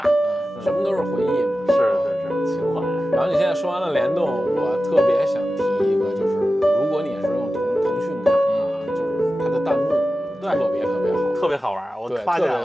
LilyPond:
<<
  \new Staff \with { instrumentName = "Upright piano" } { \time 4/4 \key b \minor \tempo 4 = 146 d''4. cis''8. b'8 a'16 b'4 | cis''4. b'8. a'8 b'8. cis''8 | d''4. cis''8. b'8 a'16 b'4 | cis''4. b'8 g'8 b'8 a'8 g'8 |
d''4. cis''8. b'8 a'16 b'4 | cis''4. b'8. a'8 b'8. cis''8 | d''4. cis''8. b'8 a'16 b'4 | }
  \new Staff \with { instrumentName = "Analog synth pad" } { \time 4/4 \key b \minor << { <d' b'>1 | <cis' a'>1 | <d' b'>1~ | <d' b'>1 |
<d' b'>1 | <cis' a'>1 | <d' b'>1 | } \\ { fis1 | e1 | fis1 | g1 |
fis1 | e1 | fis1 | } >> }
>>